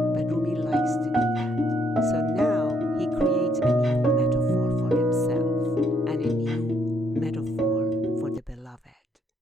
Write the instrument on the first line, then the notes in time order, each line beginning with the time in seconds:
felt piano
Already playing: B2 F#3 D#4 C#5 D#5
0.31 E4
0.73 D#4 F#5
1.14 A#2 F#5
1.58 D#4
1.96 A#3 E5
2.38 D#4 D#5
2.81 E4
3.21 D#4 C#5
3.62 B2 D#5
4.04 D#4 C#5
4.49 F#3
4.91 D#4 B4
5.35 E4
5.77 D#4 G#4
6.23 A#2 A#4
6.69 E4
7.16 A#3
7.59 E4 C#5
8.04 F#4